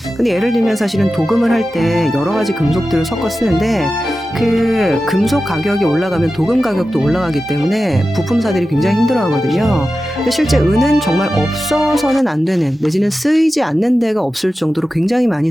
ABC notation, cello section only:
X:1
M:6/8
L:1/8
Q:3/8=69
K:C
V:1 name="Cello section" clef=bass
C,3 G,,3 | A,,3 E,,3 | D,,3 F,,3 | G,,3 G,, B,, A,, |
C,3 G,,3 | A,,3 E,,3 | D,,3 G,,3 |]